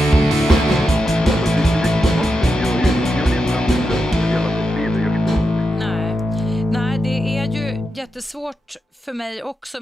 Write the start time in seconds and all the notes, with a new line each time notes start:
Already playing: D3 A3 D4 F#4 A4 D5 A5
0.12 D2 D3, kick, tambourine
0.22 tambourine
0.31 A2 A3 D4 F#4, open hi-hat, tambourine
0.49 D2 D3 A3 D4 F#4, kick, snare, tambourine
0.68 B1 A3 D4 F#4, snare, tambourine
0.87 A1 A2 E3 A3 C#4 E4, kick, closed hi-hat
1.06 A1 A2 E3 A3 C#4 E4, closed hi-hat
1.25 A1 A2 E3 A3 C#4 E4, kick, snare, closed hi-hat
1.44 A1 A2 E3 A3 C#4 E4, closed hi-hat
1.56 snare
1.63 A1 A2 E3 A3 C#4 E4, kick, closed hi-hat
1.82 A1 A2 E3 A3 C#4 E4, snare, closed hi-hat
2.02 A1 A2 E3 A3 C#4 E4, kick, snare, closed hi-hat
2.22 C#2 A2 E3 A3 C#4 E4, closed hi-hat
2.41 B1 B2 F#3 B3 D4 F#4, kick, closed hi-hat
2.61 B1 B2 F#3 B3 D4 F#4, closed hi-hat
2.82 B1 B2 F#3 B3 D4 F#4, kick, snare, closed hi-hat
3.04 B1 B2 F#3 B3 D4 F#4, closed hi-hat
3.24 B1 B2 F#3 B3 D4 F#4, kick, closed hi-hat
3.45 B1 B2 F#3 B3 D4 F#4, closed hi-hat
3.66 B2 F#3 B3 D4 F#4, kick, snare, closed hi-hat
3.90 G#1 B2 F#3 B3 D4 F#4, snare
4.11 A1 A2 E3 A3 C#4 E4, kick, ride
5.26 snare
5.36 kick